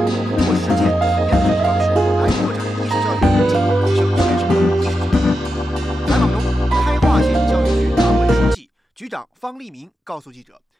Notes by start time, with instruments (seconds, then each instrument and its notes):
Already playing: upright bass G#2, grand piano F#3 A#3 C4, tonewheel organ A#3 C4 D#4 G#4
0.07 snare, ride
0.37 upright bass F2, clean electric guitar F#3 C4 D#4, snare, ride
0.68 clean electric guitar G#2 F#3 C4 D#4, grand piano F5, ride
0.85 grand piano D#5
1.01 grand piano F5, ride
1.17 grand piano D#5
1.31 upright bass F#2, clean electric guitar G#2 F#3 C4 D#4, grand piano F5, kick, ride
1.49 grand piano D#5
1.59 grand piano E5
1.64 grand piano F5, ride
1.80 grand piano D#5
1.95 grand piano F4 G#4, ride
2.27 upright bass G#2, clean electric guitar F#3 C4 D#4, snare, ride
2.59 ride
2.91 grand piano A#5, ride
3.21 clean electric guitar G2 F3 B3 D4, upright bass G2, tonewheel organ D#3 B3 G#4 F#5, grand piano F3 B3 D4 G5, kick, ride
3.39 grand piano B4
3.54 tonewheel organ B3 D4 F4 G4, grand piano F5, ride
3.70 grand piano B4
3.86 grand piano G4, ride
4.17 upright bass F2, clean electric guitar F3 B3 D4, grand piano F4, snare, ride
4.49 clean electric guitar G2 F3 B3 D4, grand piano G4, ride
4.82 ride
5.13 upright bass D2, clean electric guitar G2 F3 B3 D4, kick, ride
5.45 ride
5.76 ride
6.07 upright bass B1, clean electric guitar F3 B3 D4, snare, ride
6.39 ride
6.71 grand piano B5, snare, ride
7.02 upright bass C2, clean electric guitar C3 G3 A#3 D#4, grand piano D#3 A#3 D4 G5, tonewheel organ A#3 C4 G4, kick, ride
7.20 grand piano C5
7.34 grand piano F5, ride
7.50 grand piano C5
7.65 grand piano G4, snare, ride
7.97 upright bass A#1, clean electric guitar G3 A#3 D#4, grand piano F4, snare, ride
8.28 clean electric guitar C3 G3 A#3 D#4, grand piano A#4, ride